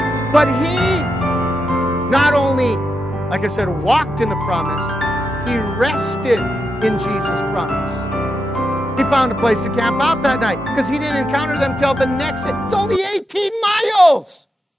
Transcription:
Already playing: A1 A2 E3 C4 A4 A5 C6 A6 C7
0.34 E3 C4 A4 E5 E6
0.77 F1 F2 F5 F6
1.21 F3 C4 A4 D5 D6
1.68 F3 C4 A4 C5 C6
2.15 G1 G2 B4 B5
2.63 D3 G3 G4
3.12 D3 G3 G4
3.58 D1 D2
4.06 D3 G3 G4
4.17 A5
4.28 B5
4.41 C6
4.53 D3 G3 G4 D6
4.65 E6
4.78 F6
4.89 G6
5.01 C1 C2 A5 A6
5.47 E3 G3 G4 G5 G6
5.92 E3 G3 G4 E5 E6
6.37 B1 B2 F5 F6
6.82 D3 G3 G4 G5 G6
7.03 D5 D6
7.25 D3 G3 G4 F5 F6
7.69 C1 C2 E5 E6
8.12 E3 C4 G4 D5 D6
8.55 E3 C4 G4 C5 C6
8.97 G1 G2 E5 E6
9.38 E3 C4 G4 D5 D6
9.82 E3 C4 G4 C5 C6
10.25 A1 A2 E5 E6
10.66 A3 C4 A4 A5 A6
11.10 A3 C4 A4 G5 G6
11.54 F1 F2 F5 F6
11.97 A3 C4 A4 G5 G6
12.20 F5 F6
12.43 G1 G2 G3 B3 F4 D5 D6
12.93 D6

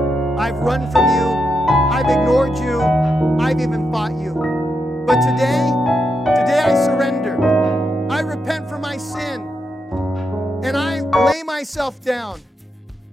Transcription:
Already playing: C#2 G#3 C#4 F4 C5 C#5 F5
0.61 D2
0.95 F#3 C#4 F#4 A4 F#5 A5
1.68 C#2 G#5 B5
2.04 F#3 C#4 D#4 B4 D#5 G#5
2.80 D#2 D#5 F#5
3.21 F3 A#3 D#4 A#4
4.35 F3 A#3 D#4 A#4 F5 A#5
4.41 D#6 A#6
5.09 B2 F#5 A5
5.50 F#3 B3 D4 C#5
5.86 E5 G#5
6.26 D5 F#5
6.64 F#3 B3 D4 C#5 E5
7.38 G#2 F#3 C4 D#4 D#5
7.43 A#4 C5
9.09 F#5 C6
9.14 D#6 A#6
9.92 F#2
10.32 G#3
10.74 C#4
11.13 A#4 C#5 F#5 A#5 C#6

